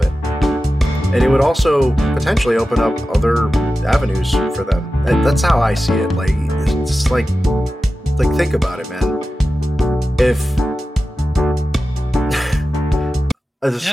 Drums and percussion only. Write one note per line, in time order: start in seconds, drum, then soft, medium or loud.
0.02 kick loud
0.02 closed hi-hat medium
0.25 closed hi-hat soft
0.42 kick medium
0.42 cross-stick medium
0.42 closed hi-hat medium
0.64 closed hi-hat medium
0.81 kick loud
0.81 cross-stick loud
0.81 closed hi-hat medium
1.04 closed hi-hat medium
1.20 kick medium
1.20 closed hi-hat medium
1.42 closed hi-hat soft
1.59 kick loud
1.59 closed hi-hat medium
1.82 closed hi-hat soft
1.98 kick medium
1.98 closed hi-hat medium
2.20 closed hi-hat soft
2.37 kick loud
2.37 cross-stick loud
2.37 closed hi-hat loud
2.59 closed hi-hat medium
2.76 kick medium
2.76 closed hi-hat medium
2.98 closed hi-hat soft
3.14 kick loud
3.14 closed hi-hat medium
3.36 closed hi-hat soft
3.54 kick medium
3.54 cross-stick medium
3.54 closed hi-hat medium
3.76 closed hi-hat medium
3.93 kick loud
3.93 cross-stick loud
3.93 closed hi-hat loud
4.15 closed hi-hat medium
4.33 kick medium
4.33 closed hi-hat medium
4.55 closed hi-hat soft
4.72 kick loud
4.72 high tom medium
5.11 mid tom medium
5.32 mid tom medium
5.50 kick loud
5.50 mid tom medium
5.88 floor tom medium
6.10 floor tom medium
6.28 kick loud
6.28 closed hi-hat medium
6.50 closed hi-hat soft
6.67 kick medium
6.67 cross-stick medium
6.67 closed hi-hat medium
6.89 closed hi-hat soft
7.06 kick loud
7.06 cross-stick loud
7.06 closed hi-hat loud
7.27 closed hi-hat medium
7.44 kick medium
7.44 closed hi-hat medium
7.66 closed hi-hat soft
7.84 kick loud
7.84 closed hi-hat medium
8.06 closed hi-hat soft
8.23 kick medium
8.23 closed hi-hat medium
8.45 closed hi-hat soft
8.62 kick loud
8.62 cross-stick loud
8.62 closed hi-hat medium
8.84 closed hi-hat medium
9.01 kick medium
9.01 closed hi-hat medium
9.23 closed hi-hat soft
9.40 kick medium
9.40 closed hi-hat medium
9.62 closed hi-hat soft
9.79 kick medium
9.79 closed hi-hat medium
10.02 closed hi-hat soft
10.18 kick loud
10.18 cross-stick loud
10.18 closed hi-hat loud
10.40 closed hi-hat medium
10.58 kick medium
10.58 closed hi-hat medium
10.79 closed hi-hat soft
10.96 kick loud
10.96 closed hi-hat medium
11.19 closed hi-hat soft
11.35 kick medium
11.35 closed hi-hat medium
11.57 closed hi-hat soft
11.74 kick loud
11.74 cross-stick loud
11.74 closed hi-hat medium
11.96 closed hi-hat medium
12.14 kick medium
12.14 closed hi-hat medium
12.35 closed hi-hat soft
12.52 kick loud
12.52 closed hi-hat medium
12.74 closed hi-hat soft
12.92 kick medium
12.92 closed hi-hat medium
13.14 closed hi-hat medium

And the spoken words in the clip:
it and it would also potentially open up other avenues for them. Uh, that's how I see it. Like it's like like think about it, man. If this yeah.